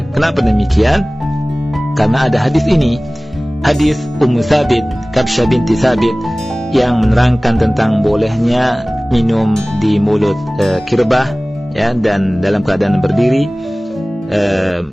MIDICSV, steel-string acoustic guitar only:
0, 0, Header, 1, 2, 480
1, 0, Start_track
1, 0, Key_signature, 2, "major"
1, 0, Tempo, 529568
1, 625, Time_signature, 4, 2, 24, 8
1, 13329, End_track
2, 0, Start_track
2, 0, Title_t, "Steel-string acoustic guitar"
2, 0, Program_c, 0, 25
2, 0, Note_on_c, 0, 42, 57
2, 0, Note_on_c, 0, 50, 51
2, 0, Note_on_c, 0, 59, 47
2, 0, Note_on_c, 0, 61, 50
2, 0, Note_on_c, 0, 66, 56
2, 383, Note_off_c, 0, 66, 0
2, 387, Note_on_c, 0, 66, 53
2, 597, Note_off_c, 0, 42, 0
2, 601, Note_off_c, 0, 59, 0
2, 601, Note_off_c, 0, 61, 0
2, 626, Note_on_c, 0, 38, 61
2, 628, Note_off_c, 0, 66, 0
2, 632, Note_on_c, 0, 66, 58
2, 870, Note_on_c, 0, 57, 51
2, 1097, Note_off_c, 0, 50, 0
2, 1101, Note_on_c, 0, 50, 51
2, 1108, Note_on_c, 0, 62, 46
2, 1347, Note_off_c, 0, 66, 0
2, 1351, Note_on_c, 0, 66, 63
2, 1590, Note_off_c, 0, 57, 0
2, 1593, Note_on_c, 0, 57, 50
2, 1818, Note_off_c, 0, 62, 0
2, 1822, Note_on_c, 0, 45, 55
2, 1829, Note_on_c, 0, 62, 49
2, 2297, Note_off_c, 0, 66, 0
2, 2308, Note_on_c, 0, 66, 55
2, 2515, Note_off_c, 0, 62, 0
2, 2515, Note_off_c, 0, 66, 0
2, 2530, Note_off_c, 0, 38, 0
2, 2540, Note_off_c, 0, 45, 0
2, 2541, Note_on_c, 0, 38, 59
2, 2551, Note_on_c, 0, 66, 61
2, 2786, Note_off_c, 0, 57, 0
2, 2789, Note_on_c, 0, 57, 49
2, 3018, Note_off_c, 0, 50, 0
2, 3033, Note_on_c, 0, 50, 53
2, 3042, Note_on_c, 0, 62, 49
2, 3264, Note_off_c, 0, 66, 0
2, 3279, Note_on_c, 0, 64, 62
2, 3389, Note_off_c, 0, 64, 0
2, 3389, Note_on_c, 0, 66, 47
2, 3511, Note_off_c, 0, 57, 0
2, 3514, Note_on_c, 0, 57, 54
2, 3745, Note_off_c, 0, 62, 0
2, 3748, Note_on_c, 0, 45, 55
2, 3756, Note_on_c, 0, 62, 53
2, 3978, Note_off_c, 0, 38, 0
2, 3987, Note_on_c, 0, 42, 54
2, 4219, Note_off_c, 0, 42, 0
2, 4223, Note_on_c, 0, 43, 56
2, 4436, Note_off_c, 0, 57, 0
2, 4437, Note_off_c, 0, 62, 0
2, 4460, Note_off_c, 0, 43, 0
2, 4462, Note_off_c, 0, 45, 0
2, 4462, Note_off_c, 0, 66, 0
2, 4463, Note_off_c, 0, 50, 0
2, 4480, Note_on_c, 0, 45, 66
2, 4490, Note_on_c, 0, 64, 62
2, 4726, Note_on_c, 0, 57, 55
2, 4946, Note_on_c, 0, 52, 56
2, 4954, Note_on_c, 0, 61, 51
2, 5172, Note_off_c, 0, 64, 0
2, 5183, Note_on_c, 0, 64, 65
2, 5423, Note_off_c, 0, 57, 0
2, 5434, Note_on_c, 0, 57, 53
2, 5651, Note_off_c, 0, 61, 0
2, 5651, Note_on_c, 0, 40, 55
2, 5655, Note_on_c, 0, 59, 52
2, 5666, Note_off_c, 0, 45, 0
2, 5780, Note_off_c, 0, 59, 0
2, 5780, Note_on_c, 0, 61, 44
2, 6130, Note_off_c, 0, 64, 0
2, 6141, Note_on_c, 0, 64, 59
2, 6343, Note_off_c, 0, 40, 0
2, 6351, Note_off_c, 0, 52, 0
2, 6355, Note_off_c, 0, 57, 0
2, 6368, Note_on_c, 0, 47, 62
2, 6371, Note_off_c, 0, 64, 0
2, 6375, Note_on_c, 0, 66, 61
2, 6377, Note_off_c, 0, 61, 0
2, 6615, Note_on_c, 0, 59, 49
2, 6847, Note_on_c, 0, 50, 52
2, 6851, Note_off_c, 0, 47, 0
2, 6853, Note_on_c, 0, 61, 44
2, 7094, Note_off_c, 0, 66, 0
2, 7114, Note_on_c, 0, 66, 63
2, 7303, Note_off_c, 0, 61, 0
2, 7306, Note_off_c, 0, 59, 0
2, 7315, Note_off_c, 0, 66, 0
2, 7331, Note_off_c, 0, 50, 0
2, 7343, Note_on_c, 0, 45, 59
2, 7351, Note_on_c, 0, 64, 56
2, 7593, Note_on_c, 0, 57, 48
2, 7819, Note_off_c, 0, 45, 0
2, 7828, Note_on_c, 0, 47, 50
2, 8060, Note_off_c, 0, 47, 0
2, 8064, Note_on_c, 0, 49, 54
2, 8275, Note_off_c, 0, 57, 0
2, 8296, Note_on_c, 0, 38, 55
2, 8299, Note_off_c, 0, 49, 0
2, 8302, Note_off_c, 0, 64, 0
2, 8305, Note_on_c, 0, 66, 48
2, 8536, Note_on_c, 0, 55, 42
2, 8664, Note_off_c, 0, 55, 0
2, 8664, Note_on_c, 0, 57, 37
2, 8788, Note_on_c, 0, 50, 45
2, 8797, Note_on_c, 0, 62, 40
2, 9020, Note_off_c, 0, 57, 0
2, 9032, Note_on_c, 0, 57, 46
2, 9273, Note_on_c, 0, 45, 50
2, 9497, Note_off_c, 0, 62, 0
2, 9501, Note_on_c, 0, 59, 44
2, 9622, Note_off_c, 0, 59, 0
2, 9622, Note_on_c, 0, 62, 38
2, 9735, Note_off_c, 0, 50, 0
2, 9741, Note_off_c, 0, 66, 0
2, 9746, Note_off_c, 0, 45, 0
2, 9746, Note_on_c, 0, 50, 45
2, 9752, Note_on_c, 0, 66, 49
2, 10198, Note_off_c, 0, 66, 0
2, 10218, Note_off_c, 0, 38, 0
2, 10222, Note_off_c, 0, 62, 0
2, 10229, Note_on_c, 0, 38, 55
2, 10237, Note_on_c, 0, 66, 54
2, 10463, Note_off_c, 0, 57, 0
2, 10466, Note_on_c, 0, 57, 46
2, 10686, Note_off_c, 0, 50, 0
2, 10697, Note_on_c, 0, 50, 42
2, 10706, Note_on_c, 0, 62, 41
2, 10953, Note_off_c, 0, 57, 0
2, 10956, Note_on_c, 0, 57, 51
2, 11192, Note_on_c, 0, 45, 49
2, 11426, Note_off_c, 0, 62, 0
2, 11444, Note_on_c, 0, 62, 47
2, 11662, Note_off_c, 0, 50, 0
2, 11669, Note_off_c, 0, 45, 0
2, 11673, Note_off_c, 0, 66, 0
2, 11677, Note_on_c, 0, 50, 52
2, 11688, Note_on_c, 0, 66, 51
2, 12124, Note_off_c, 0, 57, 0
2, 12127, Note_off_c, 0, 62, 0
2, 12128, Note_off_c, 0, 66, 0
2, 12150, Note_off_c, 0, 38, 0
2, 12152, Note_off_c, 0, 50, 0
2, 12158, Note_on_c, 0, 45, 60
2, 12163, Note_on_c, 0, 64, 57
2, 12401, Note_on_c, 0, 57, 47
2, 12634, Note_on_c, 0, 52, 44
2, 12643, Note_on_c, 0, 61, 45
2, 12875, Note_off_c, 0, 57, 0
2, 12889, Note_on_c, 0, 57, 51
2, 13112, Note_on_c, 0, 40, 46
2, 13114, Note_off_c, 0, 45, 0
2, 13329, Note_off_c, 0, 40, 0
2, 13329, Note_off_c, 0, 52, 0
2, 13329, Note_off_c, 0, 57, 0
2, 13329, Note_off_c, 0, 61, 0
2, 13329, Note_off_c, 0, 64, 0
2, 13329, End_track
0, 0, End_of_file